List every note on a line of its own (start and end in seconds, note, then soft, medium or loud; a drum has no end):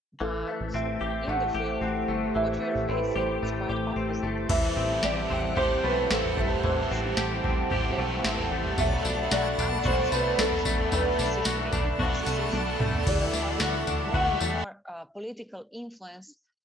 0.20 0.44 A1 loud
0.20 2.35 E3 medium
0.20 4.45 A3 medium
0.20 4.45 E4 medium
0.20 4.45 G4 medium
0.20 4.45 A4 medium
0.20 0.76 A4 medium
0.20 4.45 C5 medium
0.48 1.27 A3 soft
0.61 0.73 A1 medium
0.74 0.98 A1 medium
0.74 1.81 C4 medium
0.74 1.25 E5 medium
1.01 1.25 A1 medium
1.01 1.54 G4 medium
1.28 1.51 A1 medium
1.28 2.08 A3 soft
1.28 1.81 F#5 medium
1.54 1.78 A1 medium
1.54 3.15 G4 medium
1.81 2.05 A1 medium
1.81 2.88 C4 soft
1.81 2.37 F#5 medium
2.08 2.32 G1 medium
2.08 2.62 A3 soft
2.35 2.59 A1 loud
2.35 4.49 E3 medium
2.35 2.91 E5 medium
2.62 3.42 A3 medium
2.75 2.87 A1 medium
2.89 3.12 A1 medium
2.89 3.96 C4 medium
2.89 3.17 B4 medium
3.15 3.39 A1 loud
3.15 3.69 G4 medium
3.15 4.19 C5 medium
3.42 3.66 A1 medium
3.42 4.22 A3 medium
3.69 3.93 A1 medium
3.69 5.03 G4 medium
3.96 4.20 A1 medium
3.96 4.76 C4 soft
4.23 4.46 G1 medium
4.23 5.06 A3 soft
4.49 4.73 A1 loud
4.49 4.76 A2 medium
4.49 4.76 E3 medium
4.49 6.63 E3 medium
4.49 4.77 G3 medium
4.49 4.77 C4 medium
4.49 4.76 E4 medium
4.49 8.74 G4 medium
4.49 4.74 A4 medium
4.49 8.74 C5 medium
4.49 6.62 E5 medium
4.49 5.05 E5 medium
4.49 6.33 F#5 medium
4.49 8.74 A5 medium
4.49 kick loud
4.49 floor tom medium
4.49 crash medium
4.75 5.00 A1 medium
4.75 5.29 C4 medium
4.75 5.56 C4 soft
4.75 5.57 E4 soft
4.75 5.58 A4 soft
4.80 5.54 G3 soft
5.03 5.27 A1 loud
5.03 5.56 G4 medium
5.03 5.59 D5 medium
5.03 snare medium
5.30 5.54 A1 loud
5.30 6.09 C4 medium
5.30 floor tom medium
5.55 5.80 A1 loud
5.55 6.07 G3 medium
5.55 6.09 C4 medium
5.55 6.11 E4 medium
5.55 7.16 G4 medium
5.55 5.84 C5 loud
5.55 kick medium
5.55 floor tom medium
5.61 6.13 A4 medium
5.84 6.07 B1 medium
5.84 6.37 A3 medium
5.84 6.11 B4 medium
6.08 6.34 A1 loud
6.08 6.63 G3 medium
6.08 6.64 C4 medium
6.08 6.90 C4 medium
6.08 6.65 E4 medium
6.08 6.66 A4 medium
6.08 snare medium
6.14 6.66 A4 medium
6.24 floor tom medium
6.37 6.61 G1 medium
6.37 7.98 A3 medium
6.37 kick medium
6.50 floor tom medium
6.63 6.87 A1 loud
6.63 6.90 A2 medium
6.63 6.91 E3 medium
6.63 8.78 E3 medium
6.63 6.91 G3 medium
6.63 6.91 C4 medium
6.63 6.90 E4 medium
6.63 6.88 A4 medium
6.63 7.67 C5 medium
6.63 10.88 F#5 medium
6.63 floor tom medium
6.89 7.14 A1 loud
6.89 7.43 C4 soft
6.89 7.71 E4 soft
6.89 7.73 A4 soft
6.93 7.68 G3 soft
6.93 7.71 C4 soft
7.17 7.41 A1 medium
7.17 7.70 G4 medium
7.17 snare loud
7.44 7.68 A1 medium
7.44 8.24 C4 medium
7.44 9.01 D5 medium
7.44 kick medium
7.44 floor tom medium
7.70 7.95 A1 loud
7.70 8.22 G3 medium
7.70 8.24 C4 medium
7.70 8.84 G4 medium
7.70 kick medium
7.70 floor tom medium
7.74 8.26 E4 medium
7.74 8.28 A4 medium
7.98 8.21 B1 medium
7.98 8.51 A3 medium
8.23 8.48 A1 loud
8.23 8.76 G3 medium
8.23 8.84 C4 medium
8.23 8.78 C4 medium
8.23 8.79 E4 medium
8.23 snare loud
8.28 8.80 A4 medium
8.38 floor tom medium
8.51 8.75 A1 medium
8.51 8.78 A3 medium
8.64 floor tom medium
8.77 9.02 B1 loud
8.77 10.12 A3 medium
8.77 9.04 B3 medium
8.77 9.05 D4 medium
8.77 9.05 F#4 medium
8.77 14.64 A4 medium
8.77 9.02 A4 medium
8.77 13.02 D5 medium
8.77 9.34 E5 medium
8.77 13.02 B5 medium
8.77 kick loud
8.77 floor tom medium
8.77 tambourine medium
9.03 9.28 B1 loud
9.03 9.59 D4 medium
9.03 9.87 F#4 soft
9.03 9.87 A4 soft
9.03 tambourine medium
9.09 9.85 D4 soft
9.09 10.95 D5 medium
9.31 9.55 B1 medium
9.31 9.85 F#4 medium
9.31 9.87 D5 medium
9.31 snare loud
9.31 tambourine medium
9.58 9.82 B1 loud
9.58 10.39 D4 medium
9.58 floor tom medium
9.58 tambourine medium
9.84 10.09 B1 medium
9.84 10.36 B3 medium
9.84 10.39 D4 medium
9.84 11.45 F#4 medium
9.84 10.41 F#4 medium
9.84 10.13 C5 medium
9.84 kick medium
9.84 floor tom medium
9.89 10.42 A4 medium
10.12 10.35 C2 medium
10.12 10.65 A3 medium
10.12 10.40 B4 medium
10.12 tambourine medium
10.37 10.62 B1 medium
10.37 10.90 B3 medium
10.37 11.19 D4 medium
10.37 10.92 D4 medium
10.37 10.94 A4 medium
10.37 snare medium
10.37 tambourine medium
10.41 10.93 F#4 medium
10.41 10.94 A4 medium
10.52 floor tom medium
10.65 10.89 A1 medium
10.65 10.92 A3 medium
10.65 kick medium
10.65 tambourine medium
10.78 floor tom medium
10.91 11.16 B1 loud
10.91 12.26 A3 medium
10.91 11.19 B3 medium
10.91 11.19 D4 medium
10.91 11.19 F#4 medium
10.91 11.16 A4 medium
10.91 11.96 B4 medium
10.91 14.64 E5 medium
10.91 floor tom medium
10.91 tambourine medium
11.17 11.43 B1 medium
11.17 11.72 D4 soft
11.17 12.01 F#4 soft
11.17 12.01 A4 soft
11.17 tambourine medium
11.23 12.00 D4 soft
11.40 13.22 F#5 medium
11.45 11.70 B1 loud
11.45 11.99 F#4 medium
11.45 13.24 A5 medium
11.45 snare medium
11.45 tambourine medium
11.50 13.27 B5 medium
11.73 11.96 B1 medium
11.73 12.53 D4 medium
11.73 kick loud
11.73 floor tom medium
11.73 tambourine medium
11.98 12.23 B1 loud
11.98 12.50 B3 medium
11.98 12.53 D4 medium
11.98 13.60 F#4 medium
11.98 12.55 F#4 medium
11.98 kick medium
11.98 floor tom medium
12.03 12.56 A4 medium
12.26 12.50 C2 medium
12.26 12.79 A3 medium
12.26 tambourine medium
12.51 12.77 B1 medium
12.51 13.06 B3 medium
12.51 13.33 D4 soft
12.51 13.07 D4 medium
12.51 13.08 F#4 medium
12.51 high tom medium
12.57 13.08 A4 medium
12.80 13.03 C2 medium
12.80 14.41 A3 medium
12.80 mid tom medium
12.93 floor tom medium
13.05 13.30 D2 loud
13.05 13.33 D3 medium
13.05 14.64 E3 medium
13.05 13.33 A3 medium
13.05 13.34 E4 medium
13.05 13.33 F#4 medium
13.05 13.30 A4 medium
13.05 13.62 D5 medium
13.05 14.64 F#5 medium
13.05 14.64 D6 medium
13.05 kick loud
13.05 floor tom medium
13.05 crash medium
13.05 tambourine medium
13.31 13.57 D2 medium
13.31 13.87 D4 soft
13.31 14.16 F#4 soft
13.31 14.13 A4 soft
13.31 tambourine medium
13.37 14.13 E4 soft
13.53 14.64 E5 medium
13.60 13.84 D2 medium
13.60 14.14 F#4 medium
13.60 14.14 F#5 medium
13.60 snare loud
13.60 tambourine medium
13.87 14.11 D2 medium
13.87 14.64 D4 medium
13.87 floor tom medium
13.87 tambourine medium
14.12 14.37 D2 medium
14.12 14.64 A3 medium
14.12 14.64 E4 medium
14.12 14.64 F#4 medium
14.12 14.64 F#5 loud
14.12 kick medium
14.12 floor tom medium
14.16 14.64 F#4 medium
14.16 14.64 A4 medium
14.41 14.64 E2 medium
14.41 14.64 A3 medium
14.41 tambourine medium